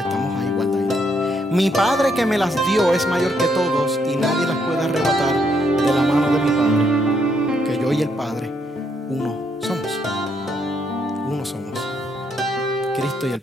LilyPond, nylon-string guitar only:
\new Staff \with { instrumentName = "Nylon-string guitar" } { \clef bass \time 2/4 \key f \major \tempo 4 = 72 g,8 g8 c8 g8 | f,8 c8 c'8 c8 | c8 c'8 a8 c8 | f,8 c8 c'8 c8 |
a,8 c8 c'8 c8 | \key d \minor d8 a8 f'8 a8 | g,8 d8 bes8 d8 | c8 g8 c'8 g8 | }